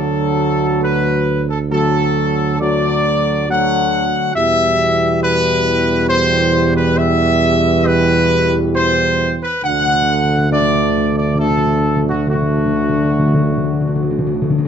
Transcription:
Already playing: D2 D3 F#3 A3 F#4 A4
0.82 B4
1.49 A4
1.70 D3 F#3 A3 F#4 A4
2.60 D3 F#3 A3 F#4 D5
3.49 D3 F#3 A3 F#4 F#5
4.35 E2 B2 E3 G3 G4 E5
5.22 B4
6.09 C5
6.76 B4
6.98 E5
7.86 B4
8.73 C5
9.42 B4
9.63 D2 D3 A3 D4 F#5
9.71 D3
9.79 D3
9.86 D3
10.01 D3
10.09 D3
10.16 D3
10.31 D3
10.38 D3
10.45 D3
10.50 D3 A3 D4 D5
10.60 D3
10.75 D3
10.89 D3
10.98 D3
11.05 D3
11.12 D3
11.17 D3 D5
11.28 D3
11.35 D3 A3
11.39 D4 A4
11.51 D3
11.57 D3
11.72 D3
11.81 D3
11.96 D3
12.04 D3 F#4
12.11 D3
12.19 D3
12.27 D3 A3 D4 F#4
12.35 D3
12.42 D3
12.50 D3
12.58 D3
12.66 D3
12.73 D3
12.81 D3
12.89 D3
12.97 D3
13.03 D3
13.12 D3
13.19 D3
13.26 D3
13.34 D3
13.42 D3
13.50 D3
13.57 D3
13.64 D3
13.73 D3
13.80 D3
13.88 D3
13.95 D3
14.03 D3
14.11 D3
14.19 D3
14.27 D3
14.34 D3
14.42 D3
14.50 D3
14.58 D3

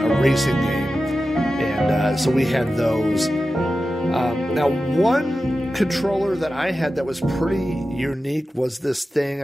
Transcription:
Already playing: F2 F3 A3 D#4 F4 A4 C5
0.10 C#2 C#4 F4 A#4 C#5
0.52 F3 A#3 C#4
0.94 D#4
1.35 F3 A#3 C#4 F5
1.78 D#2 C4 C5 D#5 F#5
2.24 F#3 A#3 C4
2.67 D#4
3.11 F#3 C4
3.55 F2 F4 A#4
3.59 C4
4.04 F3 C4
4.48 C4 F4 A4
4.97 F3 C4
5.43 C2
5.88 F3 C4
6.79 F3 C4
7.22 A#1 C#4 F4 A#4
7.69 F3 A#3 C#4

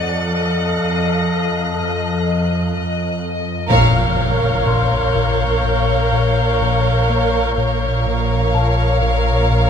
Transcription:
Already playing: F2 F3 A4 D#5 F5 F#6 A6 C#7
0.32 D#5
0.67 A#6
0.80 F2 D#5
1.29 D#5
1.76 F2 D#5
2.24 D#5
2.73 F2 D#5
3.21 D#5
3.69 A#1 A#2 A#4 C#5 F5 C#6 G6, impact
4.18 A#2
4.66 A#2 C#5 C6
5.15 A#2
5.63 A#2
6.12 A#2
6.61 A#2
7.10 A#3
7.57 A#1 A#2 A#4 C#5 F5
8.06 A#2
8.40 G#6
8.54 A#2 A5
9.02 A#2
9.50 A#2

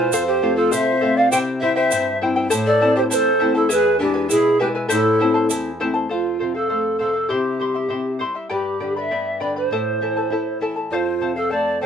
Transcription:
Already playing: B2 F4 C5
0.00 E4 B4 G#5
0.12 F2 A4 C5 F5, shaker
0.26 G4 C5
0.42 A3 C4 F4 A4 C5 F5
0.56 F4 A4 C5 F5
0.71 C3 A4 C5 E5 F5, shaker
1.01 A3 C4 F4 A4 C5 F5
1.17 C5 D5 F5
1.30 C3 E4 G4 C5 E5 G5, shaker
1.59 G3 C4 E4 C5 E5 G5
1.74 E4 C5 E5 G5
1.91 G2 E4 C5 E5 G5, shaker
2.21 G3 C4 E4 C5 E5 G5
2.36 E4 C5 G5
2.50 A2 E4 A4 C5 E5 A5, shaker
2.66 A4 D5
2.80 A3 C4 E4 C5 E5 A5
2.96 E4 G4 C5 A5
3.10 E2 E4 B4 C5 E5 A5, shaker
3.15 A4
3.39 A3 C4 E4 C5 E5 A5
3.54 E4 A4 C5 A5
3.69 E2 E4 G#4 A4 B4 E5 G#5, shaker
3.75 G#4
3.99 G#3 B3 D4 E4 G4 B4 E5 G#5
4.14 E4 B4 G#5
4.29 B2 E4 G#4 B4 E5 G#5, shaker
4.59 G#3 B3 E4 G4 B4 E5 G#5
4.75 E4 B4 G#5
4.88 A2 E4 A4 C5 E5 A5, shaker
5.20 A3 C4 E4 C5 E5 A5
5.34 E4 C5 A5
5.49 E2 E4 C5 E5 A5, shaker
5.80 A3 C4 E4 C5 E5 A5
5.94 E4 C5 A5
6.09 F2 F4 A4 C5 F5
6.39 C3 A4 C5 F5
6.55 A4 C5 F5
6.69 A3 A4 C5 F5
6.99 C3 A4 C5 F5
7.14 C5 F5
7.29 C3 E4 G4 C5 E5 C6
7.60 G3 E4 C5 E5 C6
7.74 E4 E5 C6
7.89 C3 E4 C5 E5 C6
8.19 G3 E4 C5 E5 C6
8.35 E4 E5 C6
8.50 G2 G4 B4 D5 G5 B5
8.80 D3 B4 D5 G5 B5
8.96 B4 D5 E5 B5
9.11 B3 B4 D5 G5 B5
9.40 D3 B4 D5 G5 B5
9.56 B4 C5 D5 B5
9.71 A2 E4 A4 C5 E5 A5
10.01 E3 E4 A4 E5 A5
10.17 E4 A4 A5
10.30 E4 A4 E5 A5
10.60 E3 E4 A4 E5 A5
10.76 E4 A4 A5
10.90 F2 F4 A4 C5 D5 F5
10.95 C5
11.21 C3 A4 C5 F5
11.36 A4 C5 F5
11.50 A3 A4 C5 D5 F5 A5
11.81 C3 A4 C5 G5

